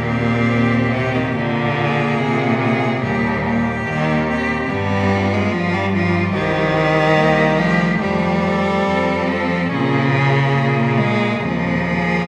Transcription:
Already playing: D#2 A#2
0.07 C4 G4
0.51 D#2
0.93 C3 G4
1.15 D#3
1.35 A#2 D3 A#3
1.77 G#4
2.20 A#2 C3
2.60 G#4
3.02 D#2 A#2 G3 G4
3.45 G4
3.86 D#2 D#3 A#3
4.28 C4 G4
4.69 G2 G3 B3
5.11 F4
5.34 G#3
5.52 G2 F3 G3
5.74 G3
5.92 F3 F4
6.34 C2 D#3 G4
6.76 G4
7.18 C2 A#3
7.59 F3 A3 G4
8.01 F2 G3
8.45 A4
8.85 F2 C4
9.27 F3 A4
9.69 A#2 C#3 C#4 G#4
10.12 A#3 G#4
10.55 A#2
10.98 G#3 G#4
11.41 D#2 F3 C4
11.85 A#3 G#4

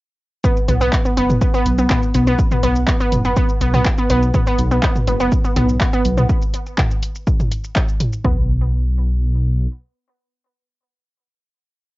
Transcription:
0.44 B3, kick, shaker
0.57 shaker
0.68 B1 B3, closed hi-hat, mid tom, shaker
0.81 B3, shaker
0.93 kick, clap, shaker
1.05 B3, shaker
1.17 F#1 B3, closed hi-hat, shaker
1.30 mid tom, shaker
1.41 B3, kick, shaker
1.54 B3, shaker
1.66 B1, closed hi-hat, shaker
1.79 B3, shaker
1.90 B3, kick, clap, mid tom, shaker
2.03 shaker
2.15 B1 B3, closed hi-hat, shaker
2.27 B3, shaker
2.39 kick, shaker
2.52 B3, mid tom, shaker
2.63 B1 B3, closed hi-hat, shaker
2.76 shaker
2.88 B3, kick, clap, shaker
3.00 B3, shaker
3.12 F#1, closed hi-hat, mid tom, shaker
3.25 B3, shaker
3.37 B3, kick, shaker
3.49 shaker
3.61 B1 B3, closed hi-hat, shaker
3.74 B3, mid tom, shaker
3.85 kick, clap, shaker
3.98 B3, shaker
4.10 B1 B3, closed hi-hat, shaker
4.23 shaker
4.34 B3, kick, mid tom, shaker
4.47 B3, shaker
4.58 B1, closed hi-hat, shaker
4.71 B3, shaker
4.83 B3, kick, clap, shaker
4.96 mid tom, shaker
5.07 F#1 B3, closed hi-hat, shaker
5.20 B3, shaker
5.32 kick, shaker
5.44 B3, shaker
5.56 B1 B3, closed hi-hat, mid tom, shaker
5.69 shaker
5.81 B3, kick, clap, shaker
5.93 B3, shaker
6.05 B1, closed hi-hat, shaker
6.18 B3, mid tom, shaker
6.29 kick, shaker
6.42 shaker
6.54 closed hi-hat, shaker
6.66 shaker
6.78 kick, clap, mid tom, shaker
6.91 shaker
7.03 closed hi-hat, shaker
7.15 shaker
7.27 kick, shaker
7.40 mid tom, shaker
7.51 closed hi-hat, shaker
7.64 shaker
7.76 kick, clap, shaker
7.88 shaker
8.00 closed hi-hat, mid tom, shaker
8.13 shaker
8.24 B1 B3, kick, floor tom

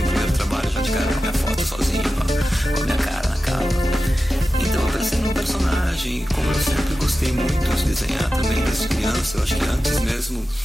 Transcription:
Already playing: D2 F3
0.05 snare, tambourine
0.16 snare, clap, closed hi-hat, tambourine
0.29 D2 C3, kick
0.40 closed hi-hat, tambourine
0.52 snare, tambourine
0.63 D2 F3, kick, closed hi-hat, tambourine
0.76 C4
0.87 A3, closed hi-hat, tambourine
0.99 C2 A3, snare, tambourine
1.10 D3, snare, clap, closed hi-hat, tambourine
1.23 A3, tambourine
1.34 D2, snare, closed hi-hat, tambourine
1.46 A3, tambourine
1.58 F3, closed hi-hat, tambourine
1.81 D2, snare, closed hi-hat, tambourine
1.94 A3, closed hi-hat, tambourine
2.05 snare, clap, closed hi-hat, tambourine
2.18 D2
2.28 D3, closed hi-hat, tambourine
2.41 C4, kick, tambourine
2.52 D2, kick, closed hi-hat, tambourine
2.65 D3, closed hi-hat
2.76 D3, closed hi-hat, tambourine
2.88 C2 D4, snare, tambourine
2.99 snare, clap, closed hi-hat, tambourine
3.12 closed hi-hat, tambourine
3.23 D2, closed hi-hat, tambourine
3.36 tambourine
3.47 C3, closed hi-hat, tambourine
3.60 F3, snare
3.70 D2, kick, closed hi-hat, tambourine
3.83 snare, tambourine
3.94 snare, clap, closed hi-hat, tambourine
4.07 D2 C3, kick
4.17 closed hi-hat, tambourine
4.30 snare, tambourine
4.41 D2 F3, kick, closed hi-hat, tambourine
4.54 C4
4.65 A3, closed hi-hat, tambourine
4.78 C2 A3, snare, tambourine
4.89 D3, snare, clap, closed hi-hat, tambourine
5.01 A3, tambourine
5.12 D2, snare, closed hi-hat, tambourine
5.25 A3, tambourine
5.36 F3, snare, closed hi-hat, tambourine
5.48 snare, closed hi-hat, tambourine
5.60 C2, snare, closed hi-hat, tambourine
5.72 A3, snare, closed hi-hat, tambourine
6.30 D2, kick, closed hi-hat, crash, tambourine, impact
6.43 D3, closed hi-hat
6.54 D3, closed hi-hat, tambourine
6.66 C2 D4, snare, tambourine
6.77 snare, clap, closed hi-hat, tambourine
6.90 closed hi-hat, tambourine
7.01 D2, closed hi-hat, tambourine
7.14 tambourine
7.25 C3, closed hi-hat, tambourine
7.38 F3, snare
7.49 D2, kick, closed hi-hat, tambourine
7.61 snare, tambourine
7.72 snare, clap, closed hi-hat, tambourine
7.85 A1 C3, kick
7.96 closed hi-hat, tambourine
8.08 snare, tambourine
8.19 D2 F3, kick, closed hi-hat, tambourine
8.32 C4
8.43 A3, closed hi-hat, tambourine
8.56 C2 A3, snare, tambourine
8.67 D3, snare, clap, closed hi-hat, tambourine
8.79 A3, tambourine
8.90 D2, snare, closed hi-hat, tambourine
9.03 A3, tambourine
9.14 F3, closed hi-hat, tambourine
9.38 D2, kick, closed hi-hat, tambourine
9.50 A3, snare, tambourine
9.61 snare, clap, closed hi-hat, tambourine
9.74 A1
9.85 D3, closed hi-hat, tambourine
9.97 C4, kick, tambourine
10.08 tambourine

